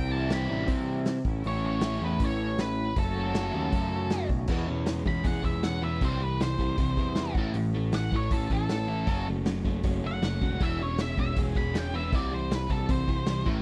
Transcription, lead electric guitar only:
0.00 0.13 G5 loud
0.11 0.31 A5 medium
0.33 0.67 B5 medium
1.47 1.65 C#5 loud
1.66 2.01 C#5 loud
2.04 2.21 B4 medium
2.25 2.60 C#5 loud
2.61 2.95 B4 medium
2.99 4.28 A4 medium
5.08 5.26 B5 medium
5.27 5.45 F#5 medium
5.45 5.64 E5 medium
5.64 5.82 F#5 medium
5.84 6.02 E5 medium
6.05 6.23 C5 medium
6.23 6.41 B4 medium
6.42 7.34 C5 medium
7.95 8.13 F#5 medium
8.16 8.33 C#5 medium
8.32 8.50 A4 medium
8.53 9.26 A4 medium
10.07 10.61 F#5 medium
10.63 10.83 E5 loud
10.83 11.01 C#5 medium
11.01 11.18 E5 medium
11.20 11.38 E5 medium
11.57 11.75 B5 medium
11.78 11.95 G5 medium
11.96 12.15 E5 medium
12.15 12.33 D5 loud
12.34 12.55 C5 medium
12.55 12.72 B4 medium
12.71 12.90 A4 medium
12.91 13.46 C5 loud

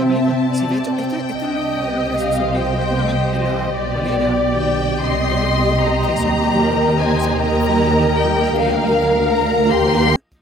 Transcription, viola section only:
0.00 0.93 C4 soft
1.35 2.51 D#5 soft
2.55 3.75 C5 soft
3.76 5.01 D5 medium
5.03 6.22 D#5 medium
6.23 6.61 G4 medium
6.61 7.01 A#4 soft
7.00 7.40 C5 soft
7.39 8.56 A#4 medium
8.57 9.69 A#4 medium
9.71 10.16 G4 medium

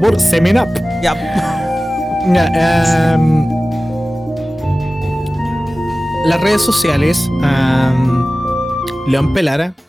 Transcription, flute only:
0.06 0.82 D#5 medium
0.83 1.22 F5 medium
1.20 4.26 G5 medium
4.61 5.33 A5 medium
5.37 5.75 A#5 medium
5.75 6.53 A#5 medium
6.51 6.92 D6 medium
6.91 7.70 C6 medium
7.69 8.06 A#5 medium
8.06 8.84 D6 medium
8.82 9.37 C6 medium

